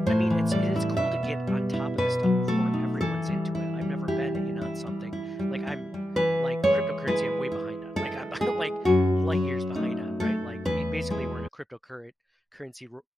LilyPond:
\new Staff \with { instrumentName = "Nylon-string guitar" } { \time 3/4 \key e \minor \tempo 4 = 65 << { c''8 d''8 e''4 b'8 a'8 | a'4 g'4. r8 | \key e \major b'8 cis''8 b'4 a'8 gis'8 | fis'4. a'8 b'4 | } \\ { a,16 e16 g16 e'16 b,16 b16 g16 e'16 b,16 fis16 a16 dis'16 | e16 g16 e'16 g16 e'16 g16 e'16 g16 e'16 g16 e'16 g16 | e8 gis8 <gis e'>8 e'8 <gis e'>8 gis8 | fis,8 fis8 <a dis'>8 a8 e,8 <gis e'>8 | } >> }